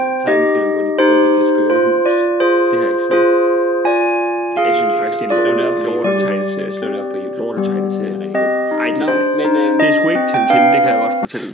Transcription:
0, 0, Header, 1, 2, 480
1, 0, Start_track
1, 0, Key_signature, -3, "minor"
1, 0, Tempo, 710059
1, 1147, Time_signature, 3, 2, 24, 8
1, 2109, Tempo, 729040
1, 3069, Tempo, 751880
1, 5469, Tempo, 724638
1, 7398, End_track
2, 0, Start_track
2, 0, Title_t, "Handbells"
2, 0, Program_c, 0, 14
2, 0, Note_on_c, 0, 60, 63
2, 0, Note_on_c, 0, 72, 78
2, 0, Note_on_c, 0, 79, 100
2, 166, Note_off_c, 0, 72, 0
2, 168, Note_off_c, 0, 79, 0
2, 173, Note_off_c, 0, 60, 0
2, 181, Note_on_c, 0, 63, 46
2, 185, Note_on_c, 0, 75, 82
2, 189, Note_on_c, 0, 67, 65
2, 635, Note_off_c, 0, 63, 0
2, 639, Note_off_c, 0, 67, 0
2, 645, Note_off_c, 0, 75, 0
2, 666, Note_on_c, 0, 72, 100
2, 668, Note_on_c, 0, 67, 57
2, 675, Note_on_c, 0, 63, 71
2, 1121, Note_off_c, 0, 67, 0
2, 1125, Note_off_c, 0, 63, 0
2, 1128, Note_off_c, 0, 72, 0
2, 1148, Note_on_c, 0, 72, 89
2, 1155, Note_on_c, 0, 65, 62
2, 1375, Note_off_c, 0, 65, 0
2, 1378, Note_off_c, 0, 72, 0
2, 1389, Note_on_c, 0, 74, 81
2, 1393, Note_on_c, 0, 65, 63
2, 1614, Note_off_c, 0, 65, 0
2, 1619, Note_off_c, 0, 74, 0
2, 1624, Note_on_c, 0, 72, 85
2, 1627, Note_on_c, 0, 68, 47
2, 1634, Note_on_c, 0, 65, 66
2, 2082, Note_off_c, 0, 68, 0
2, 2085, Note_off_c, 0, 65, 0
2, 2088, Note_off_c, 0, 72, 0
2, 2104, Note_on_c, 0, 72, 91
2, 2108, Note_on_c, 0, 68, 56
2, 2118, Note_on_c, 0, 65, 75
2, 2565, Note_off_c, 0, 68, 0
2, 2570, Note_off_c, 0, 65, 0
2, 2570, Note_off_c, 0, 72, 0
2, 2586, Note_on_c, 0, 65, 62
2, 2591, Note_on_c, 0, 80, 90
2, 2601, Note_on_c, 0, 74, 70
2, 3048, Note_off_c, 0, 74, 0
2, 3050, Note_off_c, 0, 80, 0
2, 3052, Note_off_c, 0, 65, 0
2, 3064, Note_on_c, 0, 65, 43
2, 3064, Note_on_c, 0, 77, 82
2, 3072, Note_on_c, 0, 68, 62
2, 3509, Note_off_c, 0, 65, 0
2, 3512, Note_off_c, 0, 68, 0
2, 3515, Note_off_c, 0, 77, 0
2, 3532, Note_on_c, 0, 74, 83
2, 3538, Note_on_c, 0, 68, 47
2, 3542, Note_on_c, 0, 65, 67
2, 3990, Note_off_c, 0, 68, 0
2, 3992, Note_off_c, 0, 65, 0
2, 3993, Note_off_c, 0, 74, 0
2, 4004, Note_on_c, 0, 55, 54
2, 4005, Note_on_c, 0, 74, 79
2, 4015, Note_on_c, 0, 67, 60
2, 4480, Note_off_c, 0, 55, 0
2, 4495, Note_off_c, 0, 67, 0
2, 4501, Note_on_c, 0, 60, 41
2, 4503, Note_on_c, 0, 67, 39
2, 4959, Note_off_c, 0, 60, 0
2, 4960, Note_off_c, 0, 67, 0
2, 4978, Note_on_c, 0, 55, 57
2, 4982, Note_on_c, 0, 59, 43
2, 4985, Note_on_c, 0, 67, 45
2, 5198, Note_off_c, 0, 74, 0
2, 5443, Note_off_c, 0, 59, 0
2, 5444, Note_off_c, 0, 67, 0
2, 5452, Note_off_c, 0, 55, 0
2, 5473, Note_on_c, 0, 67, 42
2, 5475, Note_on_c, 0, 60, 57
2, 5476, Note_on_c, 0, 75, 85
2, 5668, Note_off_c, 0, 60, 0
2, 5718, Note_on_c, 0, 63, 50
2, 5909, Note_off_c, 0, 63, 0
2, 5939, Note_off_c, 0, 75, 0
2, 5959, Note_on_c, 0, 62, 58
2, 5959, Note_on_c, 0, 72, 84
2, 6150, Note_off_c, 0, 62, 0
2, 6203, Note_on_c, 0, 63, 64
2, 6391, Note_off_c, 0, 63, 0
2, 6418, Note_off_c, 0, 72, 0
2, 6433, Note_on_c, 0, 62, 66
2, 6435, Note_on_c, 0, 75, 96
2, 6624, Note_off_c, 0, 62, 0
2, 6672, Note_on_c, 0, 60, 70
2, 6778, Note_off_c, 0, 75, 0
2, 6796, Note_on_c, 0, 79, 101
2, 6863, Note_off_c, 0, 60, 0
2, 6887, Note_off_c, 0, 67, 0
2, 6902, Note_on_c, 0, 71, 48
2, 6902, Note_on_c, 0, 77, 101
2, 6903, Note_on_c, 0, 62, 69
2, 6913, Note_off_c, 0, 79, 0
2, 7098, Note_off_c, 0, 62, 0
2, 7138, Note_on_c, 0, 60, 63
2, 7334, Note_off_c, 0, 60, 0
2, 7398, Note_off_c, 0, 71, 0
2, 7398, Note_off_c, 0, 77, 0
2, 7398, End_track
0, 0, End_of_file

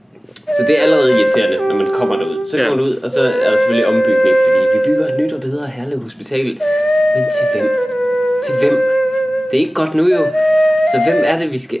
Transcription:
0, 0, Header, 1, 2, 480
1, 0, Start_track
1, 0, Tempo, 500000
1, 10863, End_track
2, 0, Start_track
2, 0, Title_t, "Ney"
2, 0, Program_c, 0, 77
2, 456, Note_on_c, 0, 75, 66
2, 503, Note_on_c, 0, 74, 72
2, 513, Note_off_c, 0, 75, 0
2, 719, Note_off_c, 0, 74, 0
2, 719, Note_on_c, 0, 74, 65
2, 756, Note_on_c, 0, 72, 71
2, 765, Note_off_c, 0, 74, 0
2, 1030, Note_off_c, 0, 72, 0
2, 1036, Note_on_c, 0, 72, 74
2, 1522, Note_on_c, 0, 67, 65
2, 1537, Note_off_c, 0, 72, 0
2, 2337, Note_off_c, 0, 67, 0
2, 2999, Note_on_c, 0, 72, 62
2, 3039, Note_on_c, 0, 71, 67
2, 3049, Note_off_c, 0, 72, 0
2, 3271, Note_on_c, 0, 72, 68
2, 3286, Note_off_c, 0, 71, 0
2, 3575, Note_on_c, 0, 74, 82
2, 3590, Note_off_c, 0, 72, 0
2, 3700, Note_on_c, 0, 72, 83
2, 3714, Note_off_c, 0, 74, 0
2, 5040, Note_off_c, 0, 72, 0
2, 6337, Note_on_c, 0, 75, 71
2, 6368, Note_on_c, 0, 74, 77
2, 6378, Note_off_c, 0, 75, 0
2, 6521, Note_on_c, 0, 75, 77
2, 6536, Note_off_c, 0, 74, 0
2, 7048, Note_on_c, 0, 74, 71
2, 7062, Note_off_c, 0, 75, 0
2, 7257, Note_off_c, 0, 74, 0
2, 7257, Note_on_c, 0, 74, 63
2, 7293, Note_on_c, 0, 72, 69
2, 7303, Note_off_c, 0, 74, 0
2, 7466, Note_on_c, 0, 71, 59
2, 7481, Note_off_c, 0, 72, 0
2, 7557, Note_off_c, 0, 71, 0
2, 7563, Note_on_c, 0, 72, 63
2, 7601, Note_on_c, 0, 71, 69
2, 7611, Note_off_c, 0, 72, 0
2, 8091, Note_on_c, 0, 74, 63
2, 8106, Note_off_c, 0, 71, 0
2, 8132, Note_on_c, 0, 72, 68
2, 8142, Note_off_c, 0, 74, 0
2, 9131, Note_off_c, 0, 72, 0
2, 9703, Note_on_c, 0, 75, 63
2, 9749, Note_on_c, 0, 74, 68
2, 9759, Note_off_c, 0, 75, 0
2, 9899, Note_off_c, 0, 74, 0
2, 9911, Note_on_c, 0, 75, 86
2, 10437, Note_on_c, 0, 77, 71
2, 10451, Note_off_c, 0, 75, 0
2, 10648, Note_on_c, 0, 74, 70
2, 10662, Note_off_c, 0, 77, 0
2, 10863, Note_off_c, 0, 74, 0
2, 10863, End_track
0, 0, End_of_file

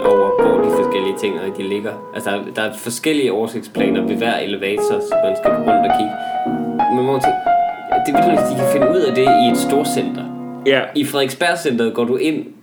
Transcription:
0, 0, Header, 1, 2, 480
1, 0, Start_track
1, 0, Tempo, 674157
1, 42, Time_signature, 4, 2, 24, 8
1, 7693, End_track
2, 0, Start_track
2, 0, Title_t, "Upright piano"
2, 0, Program_c, 0, 0
2, 35, Note_on_c, 0, 71, 105
2, 272, Note_on_c, 0, 49, 55
2, 274, Note_on_c, 0, 70, 102
2, 275, Note_on_c, 0, 52, 59
2, 279, Note_on_c, 0, 59, 69
2, 286, Note_off_c, 0, 71, 0
2, 409, Note_off_c, 0, 70, 0
2, 414, Note_on_c, 0, 68, 83
2, 518, Note_on_c, 0, 71, 87
2, 521, Note_off_c, 0, 68, 0
2, 612, Note_off_c, 0, 49, 0
2, 614, Note_off_c, 0, 52, 0
2, 616, Note_off_c, 0, 59, 0
2, 1691, Note_off_c, 0, 71, 0
2, 2674, Note_on_c, 0, 42, 57
2, 2679, Note_on_c, 0, 52, 48
2, 2685, Note_on_c, 0, 58, 64
2, 3013, Note_off_c, 0, 42, 0
2, 3016, Note_off_c, 0, 52, 0
2, 3019, Note_off_c, 0, 58, 0
2, 3399, Note_on_c, 0, 68, 73
2, 3642, Note_on_c, 0, 76, 83
2, 3648, Note_off_c, 0, 68, 0
2, 3876, Note_on_c, 0, 47, 56
2, 3881, Note_on_c, 0, 51, 54
2, 3882, Note_on_c, 0, 75, 102
2, 3884, Note_on_c, 0, 58, 63
2, 3889, Note_off_c, 0, 76, 0
2, 4031, Note_off_c, 0, 75, 0
2, 4041, Note_on_c, 0, 77, 94
2, 4198, Note_on_c, 0, 78, 98
2, 4207, Note_off_c, 0, 77, 0
2, 4214, Note_off_c, 0, 47, 0
2, 4217, Note_off_c, 0, 51, 0
2, 4218, Note_off_c, 0, 58, 0
2, 4594, Note_on_c, 0, 47, 50
2, 4598, Note_on_c, 0, 51, 44
2, 4601, Note_on_c, 0, 58, 53
2, 4652, Note_off_c, 0, 78, 0
2, 4814, Note_off_c, 0, 47, 0
2, 4816, Note_off_c, 0, 51, 0
2, 4818, Note_off_c, 0, 58, 0
2, 4837, Note_on_c, 0, 80, 95
2, 5137, Note_off_c, 0, 80, 0
2, 5153, Note_on_c, 0, 78, 100
2, 5314, Note_on_c, 0, 77, 91
2, 5323, Note_off_c, 0, 78, 0
2, 5637, Note_on_c, 0, 78, 87
2, 5648, Note_off_c, 0, 77, 0
2, 5788, Note_off_c, 0, 78, 0
2, 5792, Note_on_c, 0, 44, 58
2, 5794, Note_on_c, 0, 54, 55
2, 5799, Note_on_c, 0, 59, 60
2, 5799, Note_on_c, 0, 77, 101
2, 5949, Note_off_c, 0, 77, 0
2, 5958, Note_on_c, 0, 75, 85
2, 6115, Note_on_c, 0, 73, 90
2, 6125, Note_off_c, 0, 75, 0
2, 6277, Note_on_c, 0, 75, 101
2, 6283, Note_off_c, 0, 73, 0
2, 6489, Note_off_c, 0, 44, 0
2, 6490, Note_off_c, 0, 54, 0
2, 6492, Note_off_c, 0, 59, 0
2, 6596, Note_on_c, 0, 77, 108
2, 6609, Note_off_c, 0, 75, 0
2, 6752, Note_on_c, 0, 49, 62
2, 6754, Note_on_c, 0, 53, 52
2, 6759, Note_on_c, 0, 59, 64
2, 7051, Note_off_c, 0, 77, 0
2, 7689, Note_off_c, 0, 49, 0
2, 7690, Note_off_c, 0, 53, 0
2, 7692, Note_off_c, 0, 59, 0
2, 7693, End_track
0, 0, End_of_file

